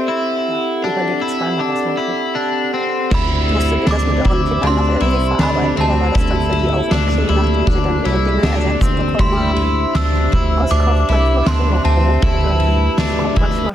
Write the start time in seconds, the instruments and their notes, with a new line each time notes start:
Already playing: glass harmonica C4 G4 A4
0.08 clean electric guitar E4, glass harmonica F#5
0.84 clean electric guitar D4
1.21 clean electric guitar E4
1.59 clean electric guitar D4
1.97 clean electric guitar E4
2.35 clean electric guitar D4
2.73 clean electric guitar C4
3.11 analog synth bass D2, glass harmonica C4 G4 C5 D5, clean electric guitar E4, synth bell B5, kick, crash
3.49 ride
3.87 analog synth bass D2, clean electric guitar D4, snare, ride, tambourine
3.91 synth bell D6
4.25 analog synth bass D2, clean electric guitar E4, kick, ride
4.63 analog synth bass D2, clean electric guitar D4, ride
4.67 synth bell C6
5.00 analog synth bass C2, clean electric guitar E4, ride
5.39 analog synth bass D2, clean electric guitar D4, synth bell B5, snare, ride, tambourine
5.77 analog synth bass D2, clean electric guitar C4, synth bell A5, ride
6.15 analog synth bass D2, glass harmonica A#3 A4, clean electric guitar E4, kick, ride
6.53 ride
6.91 analog synth bass D2, clean electric guitar D4, snare, ride, tambourine
7.29 analog synth bass D2, clean electric guitar E4, ride
7.67 analog synth bass D2, clean electric guitar D4, kick, ride
8.05 analog synth bass C2, clean electric guitar E4, ride
8.43 analog synth bass D2, clean electric guitar D4, snare, ride, tambourine
8.81 analog synth bass D2, clean electric guitar C4, kick, ride
9.19 analog synth bass D2, glass harmonica D4 C5 E5, clean electric guitar E4, synth bell C6, kick, ride
9.56 ride
9.95 analog synth bass D2, clean electric guitar D4, synth bell E6, snare, ride, tambourine
10.32 analog synth bass D2, clean electric guitar E4, kick, ride
10.70 analog synth bass D2, clean electric guitar D4, synth bell D6, ride
11.09 analog synth bass C2, clean electric guitar E4, ride
11.46 analog synth bass D2, clean electric guitar D4, synth bell C6, snare, ride, tambourine
11.85 analog synth bass D2, clean electric guitar C4, synth bell A5, ride
12.22 analog synth bass D2, glass harmonica A3 B4, clean electric guitar E4, kick, ride
12.60 ride
12.98 analog synth bass D2, clean electric guitar D4, snare, ride, tambourine
13.36 analog synth bass D2, clean electric guitar E4, kick, ride